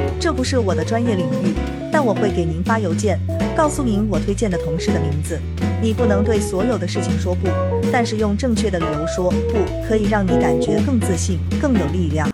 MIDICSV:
0, 0, Header, 1, 5, 480
1, 0, Start_track
1, 0, Tempo, 368777
1, 112, Time_signature, 4, 2, 24, 8
1, 16019, End_track
2, 0, Start_track
2, 0, Title_t, "Tonewheel organ"
2, 0, Program_c, 0, 16
2, 144, Note_on_c, 0, 66, 84
2, 575, Note_off_c, 0, 66, 0
2, 938, Note_on_c, 0, 70, 81
2, 1079, Note_off_c, 0, 70, 0
2, 1109, Note_on_c, 0, 72, 79
2, 1829, Note_off_c, 0, 72, 0
2, 2354, Note_on_c, 0, 64, 68
2, 2795, Note_off_c, 0, 64, 0
2, 2818, Note_on_c, 0, 65, 96
2, 3266, Note_off_c, 0, 65, 0
2, 4279, Note_on_c, 0, 64, 73
2, 4718, Note_off_c, 0, 64, 0
2, 4761, Note_on_c, 0, 66, 80
2, 5199, Note_off_c, 0, 66, 0
2, 5900, Note_on_c, 0, 71, 74
2, 6188, Note_off_c, 0, 71, 0
2, 6216, Note_on_c, 0, 68, 60
2, 6647, Note_off_c, 0, 68, 0
2, 7840, Note_on_c, 0, 71, 95
2, 8118, Note_off_c, 0, 71, 0
2, 8131, Note_on_c, 0, 68, 59
2, 8565, Note_off_c, 0, 68, 0
2, 9736, Note_on_c, 0, 73, 91
2, 10026, Note_off_c, 0, 73, 0
2, 10039, Note_on_c, 0, 70, 78
2, 10478, Note_off_c, 0, 70, 0
2, 11475, Note_on_c, 0, 75, 93
2, 11633, Note_off_c, 0, 75, 0
2, 11659, Note_on_c, 0, 76, 101
2, 11948, Note_off_c, 0, 76, 0
2, 11950, Note_on_c, 0, 73, 75
2, 12110, Note_off_c, 0, 73, 0
2, 12161, Note_on_c, 0, 70, 73
2, 12438, Note_on_c, 0, 66, 96
2, 12439, Note_off_c, 0, 70, 0
2, 12594, Note_off_c, 0, 66, 0
2, 12626, Note_on_c, 0, 64, 82
2, 12911, Note_off_c, 0, 64, 0
2, 12915, Note_on_c, 0, 58, 87
2, 13012, Note_off_c, 0, 58, 0
2, 13417, Note_on_c, 0, 59, 73
2, 13417, Note_on_c, 0, 65, 69
2, 13419, Note_on_c, 0, 68, 74
2, 13420, Note_on_c, 0, 71, 84
2, 13847, Note_off_c, 0, 59, 0
2, 13847, Note_off_c, 0, 65, 0
2, 13848, Note_off_c, 0, 68, 0
2, 13849, Note_off_c, 0, 71, 0
2, 13896, Note_on_c, 0, 65, 56
2, 13897, Note_on_c, 0, 64, 52
2, 13898, Note_on_c, 0, 68, 72
2, 13900, Note_on_c, 0, 56, 52
2, 14043, Note_off_c, 0, 65, 0
2, 14044, Note_off_c, 0, 64, 0
2, 14045, Note_off_c, 0, 68, 0
2, 14046, Note_off_c, 0, 56, 0
2, 16019, End_track
3, 0, Start_track
3, 0, Title_t, "Hollow-body jazz guitar"
3, 0, Program_c, 1, 26
3, 1375, Note_on_c, 1, 54, 53
3, 1390, Note_on_c, 1, 60, 61
3, 1994, Note_off_c, 1, 54, 0
3, 2001, Note_off_c, 1, 60, 0
3, 2022, Note_on_c, 1, 53, 53
3, 2031, Note_on_c, 1, 59, 55
3, 2041, Note_on_c, 1, 64, 57
3, 2307, Note_off_c, 1, 53, 0
3, 2311, Note_off_c, 1, 59, 0
3, 2316, Note_off_c, 1, 64, 0
3, 2811, Note_on_c, 1, 53, 61
3, 2817, Note_on_c, 1, 59, 66
3, 2821, Note_on_c, 1, 64, 68
3, 2969, Note_off_c, 1, 53, 0
3, 2971, Note_off_c, 1, 59, 0
3, 2974, Note_off_c, 1, 64, 0
3, 4431, Note_on_c, 1, 54, 53
3, 4436, Note_on_c, 1, 58, 51
3, 4442, Note_on_c, 1, 64, 57
3, 4449, Note_on_c, 1, 69, 61
3, 5160, Note_off_c, 1, 54, 0
3, 5163, Note_off_c, 1, 58, 0
3, 5165, Note_off_c, 1, 64, 0
3, 5169, Note_off_c, 1, 69, 0
3, 6346, Note_on_c, 1, 53, 52
3, 6356, Note_on_c, 1, 59, 58
3, 6364, Note_on_c, 1, 64, 59
3, 6629, Note_off_c, 1, 53, 0
3, 6634, Note_off_c, 1, 59, 0
3, 6638, Note_off_c, 1, 64, 0
3, 7302, Note_on_c, 1, 53, 46
3, 7305, Note_on_c, 1, 59, 50
3, 7316, Note_on_c, 1, 64, 58
3, 7587, Note_off_c, 1, 53, 0
3, 7589, Note_off_c, 1, 59, 0
3, 7594, Note_off_c, 1, 64, 0
3, 7783, Note_on_c, 1, 53, 55
3, 7792, Note_on_c, 1, 59, 62
3, 7802, Note_on_c, 1, 64, 59
3, 8067, Note_off_c, 1, 53, 0
3, 8072, Note_off_c, 1, 59, 0
3, 8077, Note_off_c, 1, 64, 0
3, 8584, Note_on_c, 1, 53, 60
3, 8591, Note_on_c, 1, 59, 70
3, 8597, Note_on_c, 1, 64, 69
3, 8736, Note_off_c, 1, 53, 0
3, 8739, Note_off_c, 1, 59, 0
3, 8742, Note_off_c, 1, 64, 0
3, 9048, Note_on_c, 1, 53, 61
3, 9061, Note_on_c, 1, 59, 68
3, 9067, Note_on_c, 1, 64, 70
3, 9208, Note_off_c, 1, 53, 0
3, 9214, Note_off_c, 1, 59, 0
3, 9217, Note_off_c, 1, 64, 0
3, 9696, Note_on_c, 1, 54, 62
3, 9703, Note_on_c, 1, 58, 56
3, 9707, Note_on_c, 1, 64, 55
3, 10433, Note_off_c, 1, 54, 0
3, 10436, Note_off_c, 1, 58, 0
3, 10438, Note_off_c, 1, 64, 0
3, 11461, Note_on_c, 1, 54, 69
3, 11473, Note_on_c, 1, 58, 65
3, 11477, Note_on_c, 1, 64, 78
3, 11479, Note_on_c, 1, 69, 66
3, 11614, Note_off_c, 1, 54, 0
3, 11620, Note_off_c, 1, 58, 0
3, 11622, Note_off_c, 1, 64, 0
3, 11623, Note_off_c, 1, 69, 0
3, 12424, Note_on_c, 1, 54, 62
3, 12432, Note_on_c, 1, 58, 57
3, 12433, Note_on_c, 1, 64, 68
3, 12442, Note_on_c, 1, 69, 65
3, 12575, Note_off_c, 1, 54, 0
3, 12579, Note_off_c, 1, 58, 0
3, 12580, Note_off_c, 1, 64, 0
3, 12585, Note_off_c, 1, 69, 0
3, 13377, Note_on_c, 1, 53, 64
3, 13387, Note_on_c, 1, 59, 68
3, 13395, Note_on_c, 1, 64, 76
3, 13532, Note_off_c, 1, 53, 0
3, 13537, Note_off_c, 1, 59, 0
3, 13541, Note_off_c, 1, 64, 0
3, 14336, Note_on_c, 1, 53, 61
3, 14343, Note_on_c, 1, 59, 61
3, 14351, Note_on_c, 1, 64, 63
3, 14491, Note_off_c, 1, 53, 0
3, 14495, Note_off_c, 1, 59, 0
3, 14499, Note_off_c, 1, 64, 0
3, 15290, Note_on_c, 1, 53, 69
3, 15296, Note_on_c, 1, 60, 72
3, 15304, Note_on_c, 1, 63, 73
3, 15307, Note_on_c, 1, 68, 79
3, 15448, Note_off_c, 1, 53, 0
3, 15451, Note_off_c, 1, 60, 0
3, 15455, Note_off_c, 1, 63, 0
3, 15456, Note_off_c, 1, 68, 0
3, 16019, End_track
4, 0, Start_track
4, 0, Title_t, "Tonewheel organ"
4, 0, Program_c, 2, 16
4, 105, Note_on_c, 2, 39, 76
4, 574, Note_off_c, 2, 39, 0
4, 592, Note_on_c, 2, 42, 80
4, 1057, Note_off_c, 2, 42, 0
4, 1066, Note_on_c, 2, 44, 78
4, 1534, Note_off_c, 2, 44, 0
4, 1553, Note_on_c, 2, 47, 76
4, 1841, Note_off_c, 2, 47, 0
4, 1858, Note_on_c, 2, 47, 36
4, 1944, Note_off_c, 2, 47, 0
4, 2024, Note_on_c, 2, 49, 78
4, 2493, Note_off_c, 2, 49, 0
4, 2507, Note_on_c, 2, 47, 81
4, 2974, Note_off_c, 2, 47, 0
4, 2989, Note_on_c, 2, 40, 77
4, 3455, Note_off_c, 2, 40, 0
4, 3467, Note_on_c, 2, 44, 79
4, 3934, Note_off_c, 2, 44, 0
4, 3939, Note_on_c, 2, 42, 83
4, 4410, Note_off_c, 2, 42, 0
4, 4426, Note_on_c, 2, 35, 82
4, 4894, Note_off_c, 2, 35, 0
4, 4902, Note_on_c, 2, 34, 79
4, 5372, Note_off_c, 2, 34, 0
4, 5379, Note_on_c, 2, 33, 87
4, 5851, Note_off_c, 2, 33, 0
4, 5868, Note_on_c, 2, 37, 80
4, 6335, Note_off_c, 2, 37, 0
4, 6348, Note_on_c, 2, 41, 77
4, 6816, Note_off_c, 2, 41, 0
4, 6825, Note_on_c, 2, 40, 72
4, 7294, Note_off_c, 2, 40, 0
4, 7304, Note_on_c, 2, 42, 87
4, 7773, Note_off_c, 2, 42, 0
4, 7786, Note_on_c, 2, 41, 82
4, 8254, Note_off_c, 2, 41, 0
4, 8263, Note_on_c, 2, 40, 78
4, 8423, Note_off_c, 2, 40, 0
4, 8424, Note_on_c, 2, 37, 54
4, 8588, Note_off_c, 2, 37, 0
4, 8588, Note_on_c, 2, 35, 62
4, 8739, Note_off_c, 2, 35, 0
4, 8741, Note_on_c, 2, 44, 74
4, 9212, Note_off_c, 2, 44, 0
4, 9215, Note_on_c, 2, 41, 81
4, 9689, Note_off_c, 2, 41, 0
4, 9703, Note_on_c, 2, 42, 82
4, 10173, Note_off_c, 2, 42, 0
4, 10184, Note_on_c, 2, 45, 86
4, 10654, Note_off_c, 2, 45, 0
4, 10669, Note_on_c, 2, 40, 77
4, 11136, Note_off_c, 2, 40, 0
4, 11145, Note_on_c, 2, 39, 80
4, 11438, Note_off_c, 2, 39, 0
4, 11462, Note_on_c, 2, 39, 35
4, 11547, Note_off_c, 2, 39, 0
4, 11630, Note_on_c, 2, 37, 84
4, 12096, Note_off_c, 2, 37, 0
4, 12105, Note_on_c, 2, 40, 90
4, 12574, Note_off_c, 2, 40, 0
4, 12582, Note_on_c, 2, 33, 78
4, 13052, Note_off_c, 2, 33, 0
4, 13060, Note_on_c, 2, 34, 82
4, 13531, Note_off_c, 2, 34, 0
4, 13540, Note_on_c, 2, 37, 86
4, 13835, Note_off_c, 2, 37, 0
4, 13856, Note_on_c, 2, 37, 34
4, 13942, Note_off_c, 2, 37, 0
4, 14027, Note_on_c, 2, 42, 84
4, 14495, Note_off_c, 2, 42, 0
4, 14509, Note_on_c, 2, 41, 81
4, 14976, Note_off_c, 2, 41, 0
4, 14990, Note_on_c, 2, 40, 84
4, 15456, Note_off_c, 2, 40, 0
4, 15464, Note_on_c, 2, 41, 81
4, 15932, Note_off_c, 2, 41, 0
4, 15948, Note_on_c, 2, 48, 79
4, 16019, Note_off_c, 2, 48, 0
4, 16019, End_track
5, 0, Start_track
5, 0, Title_t, "Drums"
5, 99, Note_on_c, 9, 51, 51
5, 229, Note_off_c, 9, 51, 0
5, 584, Note_on_c, 9, 44, 47
5, 584, Note_on_c, 9, 51, 61
5, 714, Note_off_c, 9, 44, 0
5, 714, Note_off_c, 9, 51, 0
5, 753, Note_on_c, 9, 38, 27
5, 883, Note_off_c, 9, 38, 0
5, 895, Note_on_c, 9, 51, 40
5, 908, Note_on_c, 9, 38, 44
5, 1025, Note_off_c, 9, 51, 0
5, 1038, Note_off_c, 9, 38, 0
5, 1061, Note_on_c, 9, 51, 58
5, 1191, Note_off_c, 9, 51, 0
5, 1543, Note_on_c, 9, 44, 55
5, 1549, Note_on_c, 9, 48, 40
5, 1673, Note_off_c, 9, 44, 0
5, 1679, Note_off_c, 9, 48, 0
5, 1707, Note_on_c, 9, 38, 51
5, 1837, Note_off_c, 9, 38, 0
5, 1873, Note_on_c, 9, 38, 79
5, 2003, Note_off_c, 9, 38, 0
5, 2031, Note_on_c, 9, 36, 58
5, 2033, Note_on_c, 9, 49, 62
5, 2161, Note_off_c, 9, 36, 0
5, 2163, Note_off_c, 9, 49, 0
5, 2505, Note_on_c, 9, 44, 56
5, 2505, Note_on_c, 9, 51, 60
5, 2511, Note_on_c, 9, 38, 60
5, 2635, Note_off_c, 9, 44, 0
5, 2635, Note_off_c, 9, 51, 0
5, 2641, Note_off_c, 9, 38, 0
5, 2814, Note_on_c, 9, 51, 42
5, 2944, Note_off_c, 9, 51, 0
5, 2985, Note_on_c, 9, 51, 56
5, 3115, Note_off_c, 9, 51, 0
5, 3461, Note_on_c, 9, 44, 43
5, 3461, Note_on_c, 9, 51, 65
5, 3468, Note_on_c, 9, 38, 61
5, 3592, Note_off_c, 9, 44, 0
5, 3592, Note_off_c, 9, 51, 0
5, 3598, Note_off_c, 9, 38, 0
5, 3776, Note_on_c, 9, 51, 41
5, 3782, Note_on_c, 9, 38, 51
5, 3906, Note_off_c, 9, 51, 0
5, 3912, Note_off_c, 9, 38, 0
5, 3946, Note_on_c, 9, 51, 47
5, 4076, Note_off_c, 9, 51, 0
5, 4420, Note_on_c, 9, 44, 52
5, 4420, Note_on_c, 9, 51, 62
5, 4426, Note_on_c, 9, 38, 64
5, 4550, Note_off_c, 9, 44, 0
5, 4550, Note_off_c, 9, 51, 0
5, 4557, Note_off_c, 9, 38, 0
5, 4734, Note_on_c, 9, 51, 63
5, 4864, Note_off_c, 9, 51, 0
5, 5385, Note_on_c, 9, 44, 56
5, 5385, Note_on_c, 9, 51, 65
5, 5392, Note_on_c, 9, 38, 63
5, 5516, Note_off_c, 9, 44, 0
5, 5516, Note_off_c, 9, 51, 0
5, 5522, Note_off_c, 9, 38, 0
5, 5695, Note_on_c, 9, 51, 45
5, 5826, Note_off_c, 9, 51, 0
5, 5871, Note_on_c, 9, 51, 52
5, 6001, Note_off_c, 9, 51, 0
5, 6347, Note_on_c, 9, 44, 54
5, 6347, Note_on_c, 9, 51, 65
5, 6353, Note_on_c, 9, 38, 61
5, 6477, Note_off_c, 9, 44, 0
5, 6477, Note_off_c, 9, 51, 0
5, 6484, Note_off_c, 9, 38, 0
5, 6662, Note_on_c, 9, 51, 46
5, 6792, Note_off_c, 9, 51, 0
5, 6828, Note_on_c, 9, 51, 56
5, 6958, Note_off_c, 9, 51, 0
5, 7306, Note_on_c, 9, 44, 49
5, 7306, Note_on_c, 9, 51, 65
5, 7313, Note_on_c, 9, 38, 60
5, 7436, Note_off_c, 9, 44, 0
5, 7436, Note_off_c, 9, 51, 0
5, 7443, Note_off_c, 9, 38, 0
5, 7621, Note_on_c, 9, 51, 44
5, 7751, Note_off_c, 9, 51, 0
5, 7785, Note_on_c, 9, 51, 48
5, 7915, Note_off_c, 9, 51, 0
5, 8259, Note_on_c, 9, 44, 62
5, 8259, Note_on_c, 9, 51, 62
5, 8266, Note_on_c, 9, 38, 60
5, 8389, Note_off_c, 9, 44, 0
5, 8389, Note_off_c, 9, 51, 0
5, 8396, Note_off_c, 9, 38, 0
5, 8745, Note_on_c, 9, 51, 56
5, 8875, Note_off_c, 9, 51, 0
5, 9226, Note_on_c, 9, 44, 50
5, 9226, Note_on_c, 9, 51, 64
5, 9232, Note_on_c, 9, 38, 64
5, 9356, Note_off_c, 9, 44, 0
5, 9356, Note_off_c, 9, 51, 0
5, 9362, Note_off_c, 9, 38, 0
5, 9533, Note_on_c, 9, 51, 45
5, 9663, Note_off_c, 9, 51, 0
5, 9705, Note_on_c, 9, 51, 57
5, 9835, Note_off_c, 9, 51, 0
5, 10186, Note_on_c, 9, 44, 61
5, 10186, Note_on_c, 9, 51, 65
5, 10192, Note_on_c, 9, 38, 66
5, 10316, Note_off_c, 9, 44, 0
5, 10316, Note_off_c, 9, 51, 0
5, 10322, Note_off_c, 9, 38, 0
5, 10668, Note_on_c, 9, 51, 55
5, 10798, Note_off_c, 9, 51, 0
5, 11145, Note_on_c, 9, 44, 58
5, 11145, Note_on_c, 9, 51, 66
5, 11151, Note_on_c, 9, 38, 67
5, 11275, Note_off_c, 9, 44, 0
5, 11275, Note_off_c, 9, 51, 0
5, 11281, Note_off_c, 9, 38, 0
5, 11457, Note_on_c, 9, 51, 49
5, 11587, Note_off_c, 9, 51, 0
5, 11622, Note_on_c, 9, 51, 54
5, 11752, Note_off_c, 9, 51, 0
5, 12109, Note_on_c, 9, 44, 55
5, 12109, Note_on_c, 9, 51, 66
5, 12116, Note_on_c, 9, 38, 70
5, 12240, Note_off_c, 9, 44, 0
5, 12240, Note_off_c, 9, 51, 0
5, 12246, Note_off_c, 9, 38, 0
5, 12585, Note_on_c, 9, 51, 63
5, 12715, Note_off_c, 9, 51, 0
5, 13066, Note_on_c, 9, 44, 60
5, 13066, Note_on_c, 9, 51, 64
5, 13073, Note_on_c, 9, 38, 65
5, 13196, Note_off_c, 9, 44, 0
5, 13196, Note_off_c, 9, 51, 0
5, 13203, Note_off_c, 9, 38, 0
5, 13378, Note_on_c, 9, 51, 48
5, 13508, Note_off_c, 9, 51, 0
5, 13545, Note_on_c, 9, 51, 52
5, 13676, Note_off_c, 9, 51, 0
5, 14024, Note_on_c, 9, 44, 56
5, 14024, Note_on_c, 9, 51, 64
5, 14030, Note_on_c, 9, 38, 71
5, 14154, Note_off_c, 9, 44, 0
5, 14154, Note_off_c, 9, 51, 0
5, 14160, Note_off_c, 9, 38, 0
5, 14335, Note_on_c, 9, 51, 48
5, 14465, Note_off_c, 9, 51, 0
5, 14500, Note_on_c, 9, 51, 62
5, 14630, Note_off_c, 9, 51, 0
5, 14983, Note_on_c, 9, 44, 55
5, 14983, Note_on_c, 9, 51, 67
5, 14989, Note_on_c, 9, 38, 64
5, 15113, Note_off_c, 9, 44, 0
5, 15113, Note_off_c, 9, 51, 0
5, 15119, Note_off_c, 9, 38, 0
5, 15294, Note_on_c, 9, 51, 44
5, 15424, Note_off_c, 9, 51, 0
5, 15465, Note_on_c, 9, 51, 51
5, 15595, Note_off_c, 9, 51, 0
5, 15940, Note_on_c, 9, 44, 57
5, 15940, Note_on_c, 9, 51, 69
5, 15946, Note_on_c, 9, 38, 68
5, 16019, Note_off_c, 9, 38, 0
5, 16019, Note_off_c, 9, 44, 0
5, 16019, Note_off_c, 9, 51, 0
5, 16019, End_track
0, 0, End_of_file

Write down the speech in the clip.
这不是我的专业领域，但我会给您发邮件，告诉您我推荐的同事的名字。你不能对所有的事情说不，但是用正确的理由说不，可以让你感觉更自信、更有力量。